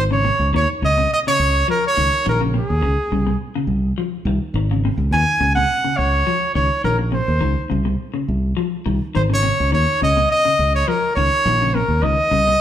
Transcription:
Already playing: G#1
0.11 C#3 C#5
0.25 C3
0.39 C#2
0.53 D#2 D#3 C#5
0.82 C#2 C#3 D#5
0.98 C3
1.14 D#5
1.27 C#3 C#5
1.39 C#2
1.68 F3 A#4
1.87 C#5
1.97 C#2 D#3
2.26 A#1 D#3 A#4
2.41 C#3
2.54 C3
2.58 G#4
2.70 D#2
2.83 C#2, muted clean electric guitar stroke
3.12 C2 C#3
3.27 C3
3.55 C#3
3.67 C2
3.98 F3
4.25 C2 D#3
4.54 G#1 D#3
4.71 C#3
4.85 C3
4.98 C#2
5.11 D#2 D#3 G#5
5.40 C#2 C#3
5.56 C3 F#5
5.84 C#3
5.97 C#2 C#5
6.27 F3
6.55 C#2 D#3 C#5
6.84 A#1 D#3 A#4
6.99 muted clean electric guitar stroke
7.12 C3 C5
7.28 D#2
7.41 C#2 D#3
7.70 C2 C#3
7.85 C3
8.14 C#3
8.28 C2
8.57 F3
8.86 C2 D#3
9.15 G#1 D#3 C5
9.30 C#3 C#5
9.43 C3
9.60 C#2
9.72 D#2 D#3 C#5
10.02 C#2 C#3 D#5
10.17 C3
10.31 D#5
10.45 C#3
10.59 C#2
10.75 C#5
10.88 F3 A#4
11.16 C#2 D#3 C#5
11.45 A#1 D#3
11.62 C#3
11.75 C3 A#4
11.88 D#2
12.02 C#2 D#3 D#5
12.31 C2 C#3
12.47 C3

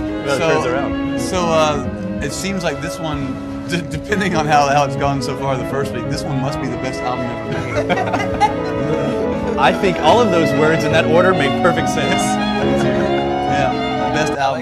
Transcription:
Already playing: G#2 D#4 C5
0.11 G#4 C5
0.31 D#4
0.53 E2 E4 C#5
0.74 C#4 E4
0.96 G#4 C#5
1.17 B3 E4
1.38 F#2 A3 F#4 D#5
1.51 C#4
1.61 B3 F#4 D#5
1.74 A3
1.83 G#2 G#3 D#4 C5
1.98 F#3
2.07 G#3 D#4 D#5
2.21 C4
2.29 C#2 C#4 E4 E5
2.52 C#4
2.75 C#5
2.97 C#4
3.20 G#2
3.42 C#4
3.64 C#5
3.86 C#4
4.09 C#2 G#2 G#3 G#4
4.19 C#4
4.30 A2 A3 G#4 A4
4.41 C#5
4.51 B2 B3 B4 E5
4.63 G#5
4.74 C#3 C#4 C#5 E5
4.85 G#4
4.96 G#2
5.07 C#4
5.16 B2 B3 G#4 B4
5.28 C#5
5.38 C#3 C#4 C#5 E5
5.49 C#3 C#4 C#5 G#5
5.58 E3 E4 E5
5.70 B2 B3 G#4 B4
5.79 G#2 C3 C4 C5
5.91 D#3 D#4 D#5
6.03 C#3 C#4 G#4 C#5
6.14 C3 C4 C5 D#5
6.23 C#3 C#4 C#5 F#5
6.37 G#5
6.46 D#3 D#4 D#5 F#5
6.58 G#4
6.68 C#2 E3 E4 E5
6.79 C#4
6.90 G#4
7.01 C#5
7.11 E5
7.22 G#5
7.33 E5
7.44 G#4
7.53 A1 E3 E4 G#4
7.65 C#4
7.73 A4
7.86 C#5
7.94 F#3 D#4 B4 E5
8.07 A5
8.16 C#5 E5
8.28 A4
8.37 E2 E3
8.49 C#4
8.58 A4 B4
8.69 C#5
8.79 A3 C#5 E5
8.91 C#5 A5
8.99 E5
9.11 A4
9.22 E2 G#3 D4 B4
9.32 D4 C#5
9.43 G#4 B4
9.53 A4 D5
9.64 B3 E4 B4 E5
9.75 G#5
9.85 C#5 E5
9.96 G#4
10.06 A1 A3 E5
10.17 C#4
10.28 G#3 A4
10.39 C#5
10.49 A3 C#4 E5
10.60 A5
10.70 E5
10.81 A4
10.91 A#1 A#3 F#4 C#5
11.02 C#4
11.13 C#5 D#5
11.24 F#4
11.34 F5 F#5
11.45 C#6
11.56 F#5
11.67 C#5
11.77 C2 G#3 D#4
11.87 D#4
11.98 G#4 F5
12.09 D#5
12.20 F#5
12.31 G#5
12.40 F#5 G#5
12.52 G#4
12.61 C#2 F4 C#5
12.73 C#4
12.84 G#4 D#5
12.95 C#5
13.05 F5
13.16 G#5
13.27 F5 F#5
13.37 G#4
13.47 C2 A3 D#4
13.59 D#4
13.70 A4 F5
13.80 D#5
13.91 F#5
14.01 A5
14.12 F#5 G#5
14.23 A4

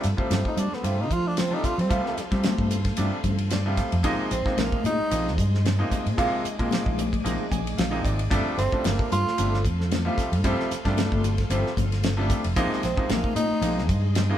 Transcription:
Already playing: A4 F5 C6
0.03 G2, snare, hi-hat pedal, ride, muted conga
0.17 C3 F3 G3 A3 C4, kick
0.31 G2, snare, hi-hat pedal, ride, high conga
0.45 D#4, kick
0.57 G3 D4, hi-hat pedal, ride, high conga
0.72 B3, muted fretless electric bass stroke, snare
0.83 G2 C3 F3 G3 A3 C4 F4, hi-hat pedal, ride
1.01 D#4
1.09 F3 A3 D4 F4, kick, hi-hat pedal, ride
1.27 D4
1.37 C4, snare, hi-hat pedal, ride, high conga
1.50 C3 F3 G3 A3 D4 D#4
1.64 F4, muted fretless electric bass stroke, kick, hi-hat pedal, ride, muted conga
1.78 G3 C4, ride
1.89 C3 F3 G3 A3 F4, kick, hi-hat pedal, ride
2.06 snare
2.17 muted fretless electric bass stroke, snare, hi-hat pedal, ride, muted conga
2.31 C3 F3 G3 A3 C4, kick, snare, ride
2.43 snare, hi-hat pedal, ride, high conga
2.58 G2, kick
2.71 hi-hat pedal, ride, high conga
2.85 kick, snare, ride
2.97 G2 C3 F3 G3 A3 D4, hi-hat pedal, ride, muted conga, low conga
3.24 G2 A3 F4, kick, hi-hat pedal, ride, high conga, low conga
3.38 ride
3.50 D5, snare, hi-hat pedal, ride, high conga
3.66 C3 F3 G3 A3 F4
3.77 F5, kick, snare, hi-hat pedal, ride, muted conga
3.92 F2, ride
4.03 A#1 C3 F3 G#3 A#3 D#4 G#4 D#5, kick, hi-hat pedal, ride, muted conga
4.31 A#1 C4, hi-hat pedal, ride, muted conga
4.45 C3 F3 G#3 A#3 D#4, kick, snare
4.57 A#1 A#3, snare, hi-hat pedal, ride, high conga
4.72 kick
4.84 A#2 D#4, hi-hat pedal, ride, high conga
5.00 muted fretless electric bass stroke
5.11 A#1 C3 F3 G#3 A#3 D#4, hi-hat pedal, ride, muted conga
5.28 snare
5.38 G2 A#3 D4, kick, hi-hat pedal, ride
5.54 snare
5.65 snare, hi-hat pedal, ride, high conga
5.79 C3 F3 G#3 A#3 D#4
5.91 muted fretless electric bass stroke, kick, snare, hi-hat pedal, ride, muted conga
6.06 A#2, ride
6.17 C3 F3 G#3 A#3 F4 D6, kick, hi-hat pedal, ride
6.45 muted fretless electric bass stroke, hi-hat pedal, ride, muted conga
6.59 A#2 C3 F3 G#3 A#3 F4, kick, ride
6.71 snare, hi-hat pedal, ride, high conga
6.86 A#1, kick
6.98 hi-hat pedal, ride, high conga
7.13 kick, ride
7.24 A#1 C3 F3 G#3 A#3 D#4, hi-hat pedal, ride, muted conga, low conga
7.50 A#1 A#3 D#4 G#5, kick, hi-hat pedal, ride, high conga, low conga
7.67 ride
7.77 A#1 F5, snare, hi-hat pedal, ride, high conga
7.91 C3 F3 G#3 A#3 D#4
8.04 G#1 D5, kick, hi-hat pedal, ride, muted conga
8.19 ride
8.30 G1 C3 F3 G3 A3 D4 A4 F5 C6, kick, hi-hat pedal, ride
8.58 G1 C4, snare, hi-hat pedal, ride, muted conga
8.72 C3 F3 G3 A3 D4, kick
8.84 G1 A#3, snare, hi-hat pedal, ride, high conga
8.99 kick
9.11 G2 F4, hi-hat pedal, ride, high conga
9.26 muted fretless electric bass stroke, snare
9.38 G1 C3 F3 G3 A3 D4, hi-hat pedal, ride, muted conga
9.54 snare
9.65 F2, kick, hi-hat pedal, ride
9.81 snare
9.91 snare, hi-hat pedal, ride, high conga
10.05 C3 F3 G3 A3 F4
10.18 muted fretless electric bass stroke, kick, snare, hi-hat pedal, ride, muted conga
10.32 G2, ride
10.44 C3 F3 G3 A3 C4, kick, hi-hat pedal, ride
10.60 snare
10.71 muted fretless electric bass stroke, snare, hi-hat pedal, ride, muted conga
10.85 G2 C3 F3 G3 A3 D4, kick, snare, ride
10.97 snare, hi-hat pedal, ride, high conga
11.12 G1, kick
11.24 hi-hat pedal, ride, high conga
11.38 kick, snare, ride
11.50 G1 C3 F3 G3 A3 C4, hi-hat pedal, ride, muted conga, low conga
11.67 snare
11.76 G1 A3 D4, kick, hi-hat pedal, ride, high conga, low conga
11.92 snare, ride
12.04 snare, hi-hat pedal, ride, high conga
12.17 C3 F3 G3 A3 D4
12.30 kick, snare, hi-hat pedal, ride, muted conga
12.44 F1, ride
12.56 A#1 C3 F3 G#3 A#3 D#4 G#4 D#5 C6, kick, hi-hat pedal, ride
12.71 muted fretless electric bass stroke, snare
12.83 A#1 C4, snare, hi-hat pedal, ride
12.97 C3 F3 G#3 A#3 D#4, kick
13.09 A#1 A#3, snare, hi-hat pedal, ride, high conga
13.24 kick
13.35 A#2 D#4, hi-hat pedal, ride, high conga
13.50 muted fretless electric bass stroke
13.61 A#1 C3 F3 G#3 A#3 D#4, hi-hat pedal, ride, muted conga
13.78 snare
13.88 G2 A#3 D4, kick, hi-hat pedal, ride
14.15 snare, hi-hat pedal, ride, high conga
14.29 C3 F3 G#3 A#3 D#4

